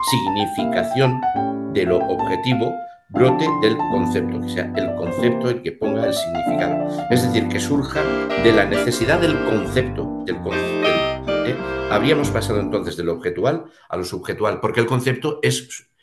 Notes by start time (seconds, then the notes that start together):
0.07 A#5
0.27 A5
0.40 G5
0.58 C3 A#3 E4 F5
0.73 E5
0.91 G5
1.04 A5
1.23 F#5
1.34 A2 G3 C#4 G5
1.87 E5
2.00 G5
2.18 A2 G3 C#4 A5
2.52 F5
3.14 D3 F3 C4 F5
3.28 A5
3.46 C6
3.79 A5
3.90 G2 F3 B3
4.75 E5
4.88 D5
5.06 C5
5.18 C3 E3 A#3
5.82 A2 G3 C#4 C#5
6.02 D5
6.16 E5
6.35 F5
6.46 D3 F3 C4 E5
6.59 F5
6.71 E5
6.80 D5
6.98 F5
7.10 G2 F3 B3
7.74 C2
7.95 A#3 E4 G4 C5
8.05 E3 A#3 C4 D4
8.29 D4 G4 A#4 E5
8.37 G1 G2
8.69 E3 A#3 C4 D4
8.73 A#3 E4 G4 D5
8.91 A#3 E4 G4 C5
9.00 G1
9.33 E3 A#3 C4 D4
9.65 G1
9.97 E3 A#3 C4 D4
10.31 F2
10.51 A3 D#4 G4 C5
10.62 F3 G3 A3 D#4
10.83 C4 G4 A4 D#5
10.94 C2 C3
11.26 F3 G3 A3 A#3 D#4 G4 D5
11.46 A#3 E4 G4 C5
11.59 C2
11.90 E3 A#3 C4 D4
12.22 G1 G2
12.55 E3 A#3 C4 D4
12.86 F2